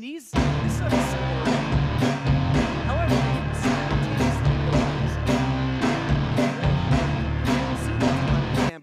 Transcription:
0.34 0.61 D1 medium
0.34 0.61 D2 medium
0.34 0.61 A2 loud
0.34 0.62 D3 loud
0.34 kick loud
0.34 snare loud
0.34 crash medium
0.62 0.88 D1 medium
0.62 0.84 D2 medium
0.62 0.85 A2 medium
0.89 1.40 C2 medium
0.89 1.43 C3 medium
0.89 1.44 G3 loud
0.89 1.44 C4 loud
0.89 snare loud
0.89 tambourine loud
0.89 crash medium
1.44 1.70 A1 medium
1.44 1.71 A2 loud
1.44 1.71 E3 medium
1.44 1.71 A3 loud
1.44 snare loud
1.44 crash medium
1.72 1.97 D1 loud
1.72 1.98 D2 loud
1.72 1.99 A2 medium
1.72 1.99 D3 loud
1.72 kick loud
1.98 muted distorted electric guitar stroke medium
1.98 muted fingered electric bass stroke soft
1.98 snare loud
1.98 tambourine medium
1.98 crash medium
2.25 2.52 F1 loud
2.25 2.52 F2 loud
2.25 2.53 C3 medium
2.25 2.53 F3 loud
2.25 kick loud
2.53 2.79 D1 medium
2.53 2.79 D2 loud
2.53 2.79 A2 loud
2.53 2.80 D3 loud
2.53 kick loud
2.53 snare loud
2.53 crash medium
2.80 3.06 D1 medium
2.80 3.02 D2 medium
2.80 3.02 A2 medium
3.07 3.34 C2 loud
3.07 3.34 C3 medium
3.07 3.35 G3 medium
3.07 3.35 C4 medium
3.07 snare loud
3.07 tambourine medium
3.07 crash medium
3.35 3.61 D1 medium
3.35 3.57 D2 medium
3.35 3.57 A2 medium
3.61 3.88 G1 medium
3.61 3.88 G2 medium
3.61 3.88 D3 medium
3.61 3.89 G3 loud
3.61 snare loud
3.61 crash medium
3.88 4.15 G#1 medium
3.88 4.15 G#2 medium
3.88 4.16 D#3 loud
3.88 4.16 G#3 loud
3.88 kick loud
4.16 4.43 D1 medium
4.16 4.38 D2 medium
4.16 4.38 A2 medium
4.16 snare loud
4.16 tambourine loud
4.16 crash medium
4.44 4.70 D1 medium
4.44 4.70 D2 medium
4.44 4.71 A2 loud
4.44 4.71 D3 loud
4.44 kick loud
4.72 4.97 D1 medium
4.72 4.98 D2 loud
4.72 4.98 A2 loud
4.72 4.99 D3 loud
4.72 kick loud
4.72 snare loud
4.72 crash medium
4.99 5.25 D1 medium
4.99 5.21 D2 medium
4.99 5.21 A2 medium
5.26 5.77 C2 loud
5.26 5.80 C3 loud
5.26 5.80 G3 loud
5.26 5.80 C4 loud
5.26 snare loud
5.26 tambourine medium
5.26 crash medium
5.80 6.06 A1 medium
5.80 6.07 A2 medium
5.80 6.07 E3 loud
5.80 6.08 A3 loud
5.80 snare loud
5.80 crash medium
6.08 6.34 D1 loud
6.08 6.34 D2 medium
6.08 6.35 A2 loud
6.08 6.35 D3 loud
6.08 kick loud
6.35 muted distorted electric guitar stroke medium
6.35 muted fingered electric bass stroke soft
6.35 snare loud
6.35 tambourine loud
6.35 crash medium
6.61 6.89 F1 loud
6.61 6.88 F2 medium
6.61 6.89 C3 loud
6.61 6.89 F3 loud
6.61 kick loud
6.89 7.16 D1 medium
6.89 7.16 D2 loud
6.89 7.16 A2 loud
6.89 7.17 D3 loud
6.89 kick loud
6.89 snare loud
6.89 crash medium
7.17 7.43 D1 medium
7.17 7.39 D2 medium
7.17 7.39 A2 medium
7.44 7.70 C2 loud
7.44 7.71 C3 medium
7.44 7.72 G3 loud
7.44 7.72 C4 loud
7.44 snare loud
7.44 tambourine medium
7.44 crash medium
7.72 7.98 D1 medium
7.72 7.94 D2 medium
7.72 7.94 A2 medium
7.99 8.25 F1 medium
7.99 8.26 F2 medium
7.99 8.26 C3 loud
7.99 8.27 F3 loud
7.99 snare loud
7.99 crash medium
8.26 8.53 D1 loud
8.26 8.53 D2 loud
8.26 8.54 A2 medium
8.26 8.54 D3 loud
8.26 kick loud
8.53 8.69 C2 medium
8.53 8.69 C3 medium
8.53 8.69 G3 loud
8.53 8.69 C4 loud
8.53 snare loud
8.53 tambourine loud
8.53 crash medium

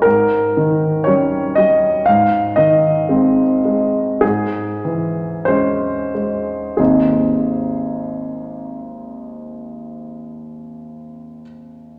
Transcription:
0.02 2.03 G#2 soft
0.02 1.05 A#4 medium
0.57 1.37 D#3 soft
1.04 1.53 G3 soft
1.04 1.53 C#4 soft
1.04 1.55 C#5 medium
1.55 2.07 G3 soft
1.55 2.06 D#5 medium
2.06 4.18 G#2 soft
2.06 2.57 F5 medium
2.56 3.41 D#3 soft
2.56 4.21 D#5 medium
3.09 3.59 G#3 soft
3.09 3.60 C4 soft
3.65 4.22 G#3 soft
4.21 6.75 G#2 soft
4.21 5.45 G#4 soft
4.85 5.86 E3 soft
5.45 6.10 G#3 soft
5.45 6.10 C#4 soft
5.45 6.13 C5 soft
6.15 6.78 G#3 soft
6.77 11.42 G#1 soft
6.77 11.41 D#2 soft
6.77 11.43 G#3 soft
6.77 11.43 C4 soft
6.77 11.43 D#4 soft
6.77 11.40 G#4 soft

